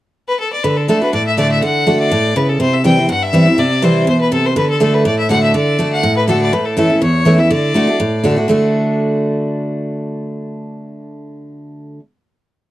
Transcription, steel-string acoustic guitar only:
0.64 D3
0.88 D3 A3 D4 F#4
1.02 D4 F#4
1.13 A2
1.37 D3 A3 D4 F#4
1.62 D3
1.86 D3 A3 D4 F#4
2.11 A2
2.36 C#3
2.60 C3
2.84 E3 G3 C4 E4
2.97 C4 E4
3.09 G2
3.33 E3 G3 C4 E4
3.46 C4 E4
3.58 C3
3.82 E3 G3 C4 E4
4.07 B2
4.32 C3
4.56 D3
4.80 D3 A3 D4 F#4
5.05 A2
5.29 D3 A3 D4 F#4
5.54 D3
5.78 D3 A3 D4 F#4
6.03 A2
6.28 D3 A3 D4 F#4
6.53 A2
6.77 E3 A3 C#4 E4
6.90 C#4 E4
7.02 E2
7.25 E3 A3 C#4 E4
7.38 C#4 E4
7.51 D3
7.74 D3 A3 D4 F#4
7.87 D4 F#4
8.00 A2
8.24 D3 A3 D4 F#4
8.36 D4 F#4
8.48 D3 A3 D4 F#4

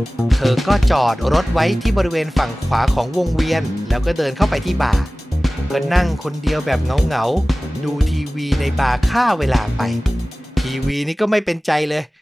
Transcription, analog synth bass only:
0.19 A#2
0.45 A#2
0.70 G#1
0.83 A#1
1.21 C#2
1.47 A#1
1.60 A#2
1.85 A#1
2.62 F#1
2.88 G#1
3.26 A#1
3.52 G#1
3.65 G#2
3.91 G#1
4.42 G#1
4.68 C2
4.93 C#2
5.32 D#2
5.57 C#2
5.70 C#3
5.96 C#2
6.72 D#2
6.98 D#2
7.36 C#2
7.62 D#2
7.75 D#3
8.01 D#2
8.52 D#2
8.78 G#1
9.03 A#1
9.42 C#2
9.67 A#1
9.80 A#2
10.06 A#1
10.83 F#1

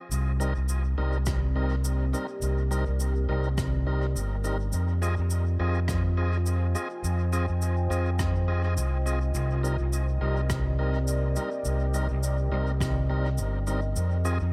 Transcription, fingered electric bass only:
0.11 C2
0.57 C2
0.98 C2
2.42 C2
2.88 C2
3.29 C2
4.16 G1
4.73 F2
5.19 F2
5.60 F2
7.04 F2
7.50 F2
7.91 F2
8.77 C2
9.35 C2
9.80 C2
10.21 C2
11.65 C2
12.11 C2
12.52 C2
13.39 G1
13.96 F2
14.42 F2

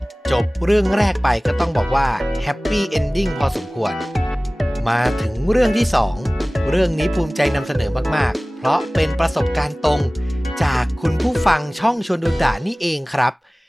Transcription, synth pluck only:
0.25 C#5
1.45 B4
1.75 B4
2.20 C#5
2.65 D5
2.96 E5
3.41 F#5
3.86 G5
4.16 F#5
4.60 D5
5.05 C#5
5.65 D5
6.55 C#5
7.00 D5
7.45 C#5
7.75 B4
8.20 A4
8.65 B4
8.95 C#5
9.40 B4
9.85 A4
11.05 B4
11.35 B4
12.25 B4

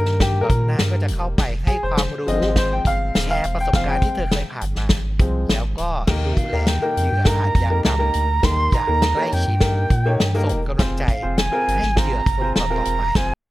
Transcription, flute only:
6.32 E5
6.38 F5
6.67 G5
7.27 A#5
7.85 A#5
8.45 C6
8.74 A#5
9.34 G5
11.09 F5
11.37 G#5
11.98 A#5
12.57 A#5
13.17 G#5

